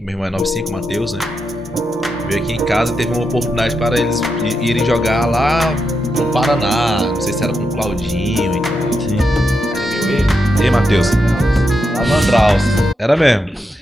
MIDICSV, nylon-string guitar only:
0, 0, Header, 1, 2, 480
1, 0, Start_track
1, 0, Key_signature, -3, "minor"
1, 0, Tempo, 550459
1, 337, Time_signature, 4, 2, 24, 8
1, 11277, End_track
2, 0, Start_track
2, 0, Title_t, "Nylon-string guitar"
2, 0, Program_c, 0, 24
2, 310, Note_on_c, 0, 53, 72
2, 327, Note_on_c, 0, 62, 63
2, 335, Note_on_c, 0, 63, 66
2, 348, Note_on_c, 0, 70, 79
2, 1500, Note_off_c, 0, 53, 0
2, 1508, Note_off_c, 0, 62, 0
2, 1512, Note_off_c, 0, 63, 0
2, 1512, Note_on_c, 0, 53, 73
2, 1518, Note_off_c, 0, 70, 0
2, 1527, Note_on_c, 0, 62, 69
2, 1536, Note_on_c, 0, 63, 69
2, 1548, Note_on_c, 0, 70, 85
2, 2220, Note_off_c, 0, 53, 0
2, 2228, Note_off_c, 0, 62, 0
2, 2233, Note_off_c, 0, 63, 0
2, 2234, Note_on_c, 0, 53, 70
2, 2239, Note_off_c, 0, 70, 0
2, 2244, Note_on_c, 0, 62, 64
2, 2255, Note_on_c, 0, 63, 70
2, 2268, Note_on_c, 0, 70, 80
2, 3421, Note_off_c, 0, 53, 0
2, 3426, Note_off_c, 0, 62, 0
2, 3432, Note_off_c, 0, 63, 0
2, 3436, Note_on_c, 0, 53, 79
2, 3438, Note_off_c, 0, 70, 0
2, 3449, Note_on_c, 0, 62, 74
2, 3461, Note_on_c, 0, 63, 74
2, 3473, Note_on_c, 0, 70, 87
2, 4143, Note_off_c, 0, 53, 0
2, 4149, Note_off_c, 0, 62, 0
2, 4152, Note_on_c, 0, 53, 72
2, 4155, Note_off_c, 0, 63, 0
2, 4161, Note_off_c, 0, 70, 0
2, 4165, Note_on_c, 0, 62, 74
2, 4179, Note_on_c, 0, 63, 70
2, 4190, Note_on_c, 0, 70, 83
2, 5341, Note_off_c, 0, 53, 0
2, 5347, Note_off_c, 0, 62, 0
2, 5354, Note_off_c, 0, 63, 0
2, 5357, Note_on_c, 0, 53, 83
2, 5359, Note_off_c, 0, 70, 0
2, 5366, Note_on_c, 0, 62, 77
2, 5381, Note_on_c, 0, 63, 79
2, 5392, Note_on_c, 0, 70, 85
2, 6063, Note_off_c, 0, 53, 0
2, 6068, Note_off_c, 0, 62, 0
2, 6075, Note_off_c, 0, 63, 0
2, 6075, Note_on_c, 0, 53, 75
2, 6081, Note_off_c, 0, 70, 0
2, 6086, Note_on_c, 0, 62, 68
2, 6101, Note_on_c, 0, 63, 72
2, 6112, Note_on_c, 0, 70, 87
2, 7262, Note_off_c, 0, 53, 0
2, 7268, Note_off_c, 0, 62, 0
2, 7271, Note_on_c, 0, 53, 82
2, 7275, Note_off_c, 0, 63, 0
2, 7281, Note_off_c, 0, 70, 0
2, 7284, Note_on_c, 0, 62, 73
2, 7294, Note_on_c, 0, 63, 72
2, 7311, Note_on_c, 0, 70, 91
2, 7980, Note_off_c, 0, 53, 0
2, 7987, Note_off_c, 0, 62, 0
2, 7992, Note_off_c, 0, 63, 0
2, 7997, Note_on_c, 0, 53, 80
2, 8000, Note_off_c, 0, 70, 0
2, 8008, Note_on_c, 0, 62, 75
2, 8020, Note_on_c, 0, 63, 68
2, 8035, Note_on_c, 0, 70, 87
2, 9183, Note_off_c, 0, 53, 0
2, 9188, Note_off_c, 0, 62, 0
2, 9195, Note_off_c, 0, 63, 0
2, 9201, Note_on_c, 0, 53, 80
2, 9202, Note_off_c, 0, 70, 0
2, 9210, Note_on_c, 0, 62, 77
2, 9223, Note_on_c, 0, 63, 77
2, 9237, Note_on_c, 0, 70, 94
2, 9905, Note_off_c, 0, 53, 0
2, 9909, Note_off_c, 0, 62, 0
2, 9916, Note_off_c, 0, 63, 0
2, 9916, Note_on_c, 0, 53, 73
2, 9923, Note_off_c, 0, 70, 0
2, 9926, Note_on_c, 0, 62, 69
2, 9941, Note_on_c, 0, 63, 67
2, 9954, Note_on_c, 0, 70, 90
2, 11102, Note_off_c, 0, 53, 0
2, 11108, Note_off_c, 0, 62, 0
2, 11114, Note_on_c, 0, 53, 79
2, 11115, Note_off_c, 0, 63, 0
2, 11121, Note_off_c, 0, 70, 0
2, 11129, Note_on_c, 0, 62, 77
2, 11138, Note_on_c, 0, 63, 73
2, 11153, Note_on_c, 0, 70, 90
2, 11277, Note_off_c, 0, 53, 0
2, 11277, Note_off_c, 0, 62, 0
2, 11277, Note_off_c, 0, 63, 0
2, 11277, Note_off_c, 0, 70, 0
2, 11277, End_track
0, 0, End_of_file